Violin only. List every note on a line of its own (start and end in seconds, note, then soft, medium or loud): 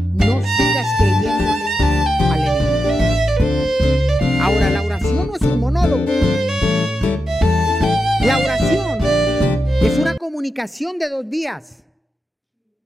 0.21 0.32 F5 medium
0.44 0.82 A#5 loud
0.86 1.23 A5 loud
1.26 1.68 A5 loud
1.66 1.84 A#5 medium
1.82 2.08 A5 loud
2.06 2.48 G5 loud
2.46 2.90 D5 medium
2.89 3.29 E5 loud
3.28 3.38 D5 medium
3.36 3.44 B4 medium
3.42 4.10 C5 medium
4.08 4.21 D5 medium
4.22 4.98 F5 medium
6.08 6.50 C5 medium
6.49 7.03 C#5 medium
7.27 7.44 E5 medium
7.42 7.85 A5 loud
7.83 8.24 G5 loud
8.23 8.47 F5 loud
8.45 8.86 E5 loud
9.01 9.39 D5 loud
9.68 10.05 C5 medium